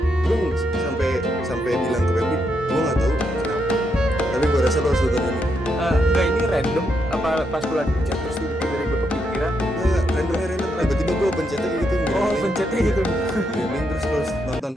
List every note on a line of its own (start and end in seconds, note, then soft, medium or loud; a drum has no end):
0.02 0.31 D#2 medium
0.02 0.27 F#4 loud
0.24 0.44 F#3 medium
0.24 0.44 A#3 medium
0.24 0.44 D#4 medium
0.24 0.44 F#4 medium
0.24 0.53 F#4 medium
0.24 0.45 A#4 medium
0.51 0.80 D#2 loud
0.51 0.99 A#4 loud
0.73 0.93 F#3 medium
0.73 0.93 A#3 medium
0.73 0.94 D#4 medium
0.73 0.94 F#4 medium
0.73 0.94 A#4 medium
0.99 1.30 F2 medium
0.99 1.16 C5 loud
1.15 1.41 A#4 medium
1.23 1.43 F3 medium
1.23 1.43 A3 medium
1.23 1.43 C4 medium
1.23 1.43 F4 medium
1.23 1.44 A4 medium
1.40 1.50 F#4 medium
1.49 1.79 C2 medium
1.49 1.66 F4 medium
1.64 1.74 F#4 medium
1.71 1.91 F3 medium
1.71 1.91 A3 medium
1.71 1.92 C4 medium
1.71 1.92 F4 medium
1.71 1.92 A4 medium
1.76 2.01 F4 medium
1.98 2.27 F2 loud
1.98 2.25 A4 medium
2.19 2.40 F3 medium
2.19 2.40 A3 medium
2.19 2.41 C4 medium
2.19 2.41 F4 medium
2.19 2.41 A4 medium
2.24 2.50 A#4 medium
2.47 2.76 C2 medium
2.47 2.96 A4 loud
2.69 2.89 F3 medium
2.69 2.89 A3 medium
2.69 2.90 C4 medium
2.69 2.90 F4 medium
2.69 2.90 A4 medium
2.96 3.25 D#2 medium
2.96 3.08 C#5 medium
2.96 davul low loud
3.09 3.32 C5 medium
3.19 3.39 F#3 medium
3.19 3.39 A#3 medium
3.19 3.39 D#4 medium
3.19 3.39 F#4 medium
3.19 3.39 A#4 medium
3.19 davul high medium
3.35 3.46 A#4 medium
3.44 3.74 A#1 medium
3.44 3.61 A4 loud
3.44 davul high medium
3.59 3.83 A#4 medium
3.59 davul high soft
3.69 3.88 F#3 medium
3.69 3.89 A#3 medium
3.69 3.89 D#4 medium
3.69 3.89 F#4 medium
3.69 3.89 A#4 medium
3.69 davul high medium
3.84 davul high soft
3.93 4.23 D#2 medium
3.93 4.10 C#5 loud
3.93 davul low medium
4.08 4.34 C5 loud
4.18 4.37 F#3 medium
4.18 4.37 A#3 medium
4.18 4.37 D#4 medium
4.18 4.38 F#4 medium
4.18 4.38 A#4 medium
4.18 davul high medium
4.33 4.44 A#4 medium
4.43 4.73 D#2 medium
4.43 4.56 A4 loud
4.43 davul high medium
4.58 4.80 A#4 loud
4.66 4.86 F#3 medium
4.66 4.86 A#3 medium
4.66 4.86 D#4 medium
4.66 4.86 F#4 medium
4.66 4.86 A#4 medium
4.66 davul high medium
4.81 davul high soft
4.92 5.22 F2 medium
4.92 5.05 C5 loud
4.92 davul low medium
5.07 5.32 A#4 medium
5.14 5.34 F3 medium
5.14 5.35 A3 medium
5.14 5.35 C4 medium
5.14 5.35 F4 medium
5.14 5.36 A4 medium
5.14 davul high medium
5.31 5.42 F#4 medium
5.42 5.71 C2 medium
5.42 5.50 F4 medium
5.42 davul high medium
5.49 5.58 F#4 medium
5.56 5.67 F4 medium
5.56 davul high soft
5.66 5.85 F3 medium
5.66 5.85 A3 medium
5.66 5.85 C4 medium
5.66 5.86 F4 medium
5.66 5.86 A4 medium
5.66 davul high medium
5.80 davul high soft
5.91 6.20 D#2 medium
5.91 6.61 A#4 loud
5.91 davul low loud
6.03 davul high soft
6.15 6.34 F#3 medium
6.15 6.34 A#3 medium
6.15 6.34 D#4 medium
6.15 6.34 F#4 medium
6.15 6.34 A#4 medium
6.15 davul high medium
6.29 davul high soft
6.40 6.70 A#1 medium
6.40 davul high medium
6.53 davul high soft
6.64 6.83 F#3 medium
6.64 6.83 A#3 medium
6.64 6.84 D#4 medium
6.64 6.84 F#4 medium
6.64 6.84 A#4 medium
6.64 davul high medium
6.88 7.18 F1 medium
6.88 7.12 C5 medium
6.88 davul low medium
7.02 davul high soft
7.12 7.32 A3 medium
7.12 7.33 C4 medium
7.12 7.33 F4 medium
7.12 7.33 A4 medium
7.12 7.31 A#4 medium
7.12 davul high medium
7.32 7.40 C5 medium
7.37 7.67 C2 medium
7.37 7.64 A#4 medium
7.37 davul high medium
7.51 davul high soft
7.62 7.81 A3 medium
7.62 7.82 C4 medium
7.62 7.82 F4 medium
7.62 7.86 A4 medium
7.62 7.82 A4 medium
7.62 davul high medium
7.86 8.17 D#2 medium
7.86 8.01 F#4 medium
7.86 davul low loud
8.00 8.26 A#4 medium
8.00 davul high soft
8.12 8.32 A#3 medium
8.12 8.32 D#4 medium
8.12 8.32 F#4 medium
8.12 8.32 A#4 medium
8.12 davul high medium
8.25 8.36 A4 medium
8.35 8.67 D#2 medium
8.35 8.62 A#4 loud
8.35 davul high medium
8.51 davul high soft
8.60 8.80 A#3 medium
8.60 8.80 D#4 medium
8.60 8.80 F#4 medium
8.60 8.81 A#4 medium
8.60 8.86 C5 medium
8.60 davul high medium
8.84 9.15 F2 medium
8.84 9.09 A#4 loud
8.84 davul low medium
9.01 davul high soft
9.09 9.29 A3 medium
9.09 9.30 C4 medium
9.09 9.30 F4 medium
9.09 9.20 A4 medium
9.09 9.30 A4 medium
9.09 davul high medium
9.19 9.26 F#4 medium
9.24 9.34 A4 medium
9.35 9.65 A#1 medium
9.35 9.61 A4 medium
9.35 davul high medium
9.48 davul high soft
9.59 9.79 A3 medium
9.59 9.79 C4 medium
9.59 9.80 F4 medium
9.59 9.82 F#4 medium
9.59 9.80 A4 medium
9.59 davul high medium
9.83 10.14 D#2 medium
9.83 9.99 F4 loud
9.83 davul low medium
9.97 10.25 F#4 medium
9.97 davul high soft
10.08 10.28 A#3 medium
10.08 10.28 D#4 medium
10.08 10.29 F#4 medium
10.08 10.29 A#4 medium
10.08 davul high medium
10.23 10.37 F4 medium
10.23 davul high soft
10.34 10.64 D#2 medium
10.34 10.60 F#4 medium
10.34 davul high medium
10.48 davul high soft
10.59 10.78 A#3 medium
10.59 10.79 D#4 medium
10.59 10.79 F#4 medium
10.59 10.81 A4 medium
10.59 10.79 A#4 medium
10.59 davul high medium
10.73 davul high soft
10.80 11.13 F2 medium
10.80 11.09 C#5 medium
10.80 10.84 D#5 medium
10.84 davul low loud
10.97 davul high soft
11.07 11.28 A3 medium
11.07 11.28 C4 soft
11.07 11.29 F4 soft
11.07 11.28 A4 medium
11.07 11.31 C5 medium
11.07 davul high medium
11.32 11.62 F2 medium
11.32 11.60 C5 medium
11.32 davul high medium
11.47 davul high soft
11.58 11.77 A3 medium
11.58 11.77 C4 medium
11.58 11.78 F4 medium
11.58 11.78 A4 medium
11.58 11.79 A#4 medium
11.58 davul high medium
11.78 12.12 D#2 medium
11.78 12.08 C#5 loud
11.78 11.83 D#5 medium
11.78 davul low medium
11.95 davul high soft
12.07 12.27 A#3 medium
12.07 12.27 D#4 medium
12.07 12.27 F#4 medium
12.07 12.27 A#4 medium
12.07 12.31 C5 medium
12.07 davul high medium
12.30 12.61 C2 medium
12.30 12.58 C5 loud
12.30 davul high medium
12.44 davul high soft
12.56 12.75 A#3 medium
12.56 12.76 D#4 medium
12.56 12.76 F#4 medium
12.56 12.83 A#4 medium
12.56 12.76 A#4 medium
12.56 davul high medium
12.80 13.11 F2 medium
12.80 13.07 C5 medium
12.80 davul low medium
12.93 davul high soft
13.05 13.26 A3 medium
13.05 13.26 C4 medium
13.05 13.26 F4 medium
13.05 13.26 A4 medium
13.05 13.30 A#4 loud
13.05 davul high medium
13.29 13.61 F2 medium
13.29 13.54 A#4 loud
13.29 davul high medium
13.43 davul high soft
13.54 13.74 A3 medium
13.54 13.75 C4 medium
13.54 13.75 F4 medium
13.54 13.75 A4 medium
13.54 davul high medium
13.68 13.72 C5 medium
13.68 13.75 C#5 medium
13.73 13.80 C5 medium
13.78 14.10 D#2 medium
13.78 14.53 D#5 medium
13.78 davul low medium
13.92 davul high soft
14.03 14.23 A#3 medium
14.03 14.23 D#4 medium
14.03 14.24 F#4 medium
14.03 14.24 A#4 medium
14.03 davul high medium
14.17 davul high soft
14.28 14.60 A#1 medium
14.28 davul high medium
14.53 14.60 A#3 medium
14.53 14.60 D#4 medium
14.53 14.60 F#4 medium
14.53 14.60 A#4 medium
14.53 davul high medium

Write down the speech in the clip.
Gue sampai sampai bilang ke Febri, gue nggak tahu kenapa. Tapi gue rasa lo harus nonton ini. Eh, enggak ini random apa pas lu lagi chat terus tiba- tiba-tiba kepikiran Nggak, nggak, randomnya random. Tiba-tiba gue pencetnya kayak gitu, ngirim Oh, link. pencetnya Iya, gitu. ngirim link terus harus nonton.